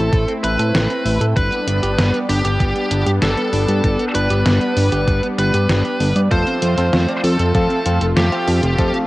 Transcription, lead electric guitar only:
Already playing: A4
0.44 B4
1.36 B4
2.29 G4
3.22 A4
4.15 B4
5.39 B4
6.31 C5
7.24 A4
8.17 G4

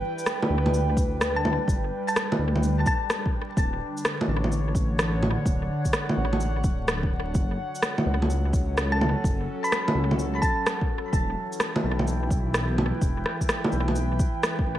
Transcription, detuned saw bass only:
0.50 D2
0.96 D2
1.68 G1
2.39 D2
3.57 D1
4.28 A1
4.75 A1
5.45 D1
6.17 A1
6.64 D1
7.35 F#1
8.06 C#2
8.53 C#2
9.24 F#1
9.95 C#2
11.12 E1
11.84 B1
12.30 B1
13.01 E1
13.72 B1
14.67 A1

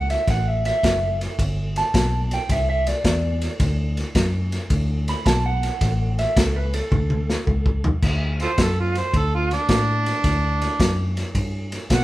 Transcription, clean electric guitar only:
0.10 E5
0.30 F#5
0.48 E5
0.66 E5
1.78 A5
2.34 G5
2.52 E5
2.70 E5
2.88 D5
5.09 B5
5.27 A5
5.46 F#5
6.19 E5
6.39 A4
6.56 B4
6.74 A4

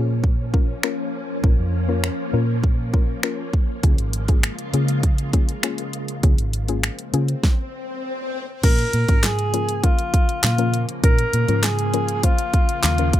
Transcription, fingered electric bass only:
Already playing: A#2
1.44 A#1
1.59 F2
2.34 A#2
3.83 C#2
3.99 G#1
4.73 C#3
6.23 C#2
6.38 G#1
7.14 C#3
8.64 A#2
8.94 A#2
9.09 G#2
10.44 A#2
11.04 A#2
11.34 A#2
11.49 G#2
12.83 D#2

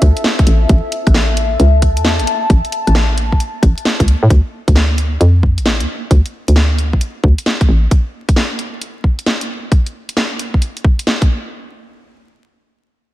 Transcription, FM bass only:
0.02 D2
0.47 A1
0.69 A1
1.07 A1
1.60 C#2
1.97 E2
2.20 A1
2.50 A1
2.87 A1
3.63 A1
4.00 C#2
4.23 A2
4.30 D2
4.68 D2
5.21 F2
5.58 A1
5.80 D2
6.11 D2
6.48 D2
7.24 D2
7.69 A1

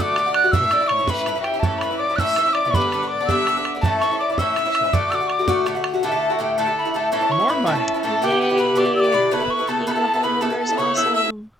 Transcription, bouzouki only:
0.00 A2 D3 A3 F#4
0.17 A2 D3 A3 F#4
0.26 D3 A3 F#4
0.44 D3 A3 F#4
0.53 A2 E3 C#4 E4
0.71 A2 E3 C#4 E4
0.80 E3 C#4 E4
0.99 E3 C#4 E4
1.08 A2 E3 C#4 E4
1.27 A2 E3 C#4 E4
1.35 E3 C#4 E4
1.54 E3 C#4 E4
1.63 A2 E3 C#4 E4
1.82 A2 E3 C#4 E4
1.91 E3 C#4 E4
2.10 E3 C#4 E4
2.19 A2 E3 C#4 E4
2.37 A2 E3 C#4 E4
2.46 E3 C#4 E4
2.65 E3 C#4 E4
2.74 G2 D3 B3 D4
2.93 G2 D3 B3 D4
3.02 D3 B3 D4
3.21 D3 B3 D4
3.29 G2 D3 B3 D4
3.48 G2 D3 B3 D4
3.57 D3 B3 D4
3.75 D3 B3 D4
3.84 A2 E3 C#4 E4
4.02 A2 E3 C#4 E4
4.11 E3 C#4 E4
4.30 E3 C#4 E4
4.39 A2 E3 C#4 E4
4.57 A2 E3 C#4 E4
4.66 E3 C#4 E4
4.84 E3 C#4 E4
4.93 A2 D3 A3 F#4
5.11 A2 D3 A3 F#4
5.21 D3 A3 F#4
5.39 D3 A3 F#4
5.48 A2 D3 A3 F#4
5.66 A2 D3 A3 F#4
5.75 D3 A3 F#4
5.94 D3 A3 F#4
6.03 A2 D3 A3 E4
6.12 D3 A3 E4
6.30 D3 A3 E4
6.39 A2 D3 A3 E4
6.58 A2 D3 A3 E4
6.66 D3 A3 E4
6.85 D3 A3 E4
6.94 A2 D3 A3 E4
7.12 A2 E3 C#4 E4
7.21 E3 C#4 E4
7.40 E3 C#4 E4
7.48 A2 E3 C#4 E4
7.66 A2 E3 C#4 E4
7.75 E3 C#4 E4
7.94 E3 C#4 E4
8.03 A2 E3 C#4 E4
8.22 B2 D3 E4 G4
8.30 D3 E4 G4
8.49 D3 E4 G4
8.58 B2 D3 E4 G4
8.75 B2 D3 E4 G4
8.85 D3 E4 G4
9.04 D3 E4 G4
9.12 B2 D3 E4 G4
9.31 C#3 B3 E4 A4
9.40 B3 E4 A4
9.59 B3 E4 A4
9.67 C#3 B3 E4 A4
9.87 C#3 B3 E4 A4
9.96 B3 E4 A4
10.14 B3 E4 A4
10.23 C#3 B3 E4 A4
10.41 C#3 B3 E4 A4
10.50 B3 E4 A4
10.69 B3 E4 A4
10.78 C#3 B3 E4 A4
10.97 C#3 B3 E4 A4
11.06 B3 E4 A4
11.24 B3 E4 A4

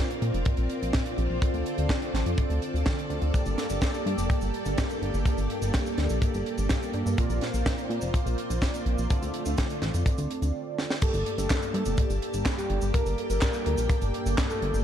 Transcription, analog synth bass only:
0.22 A#2
0.34 F1
0.58 A#1
0.82 A#1
1.18 A#1
1.30 A#1
1.54 D2
1.78 D2
2.14 A1
2.26 F2
2.50 D2
2.74 D2
3.10 D2
3.22 D2
3.46 G1
3.70 G1
4.06 G2
4.18 F1
4.42 G1
4.66 G1
5.02 G1
5.14 G1
5.38 G1
5.62 G1
5.98 D2
6.10 A#1
6.34 G1
6.58 G1
6.94 G2
7.06 G2
7.30 A#1
7.54 A#1
7.90 A#2
8.02 F1
8.26 A#1
8.50 A#1
8.86 A#1
8.98 A#1
9.22 D2
9.46 D2
9.82 A1
9.94 F2
10.18 D2
10.42 D2
11.14 G1
11.38 G1
11.74 G2
11.86 F1
12.10 G1
12.34 G1
12.70 G1
12.82 G1
13.06 G1
13.30 G1
13.66 D2
13.78 A#1
14.02 G1
14.26 G1
14.62 G1
14.74 G1

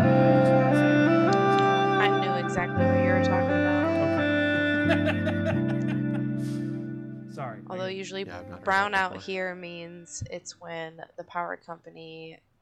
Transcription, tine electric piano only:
0.00 C3 G3 A3 D4
0.05 E4
2.76 G2 F3 A3 C4
2.80 D4
4.84 G2 F3 A3 B3 D4 E4
5.51 C3 G3 A3 D4
5.56 E4
8.27 G2 F3 A3 C4
8.31 D4
10.35 G2 F3 A3 A#3 D4 E4
10.43 B3

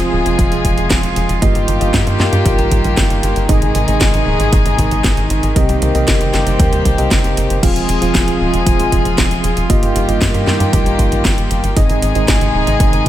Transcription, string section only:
Already playing: C3 F3 G#3 F4 G#4
1.42 D#3 G3 A#3 G4
3.49 C3 G#3 D#4 G#4
5.56 G3 A#3 C4 G4
7.63 C3 F3 G#3 F4 G#4
9.70 D#3 G3 A#3 G4
11.76 C3 D#3 G#3 D#4 G#4

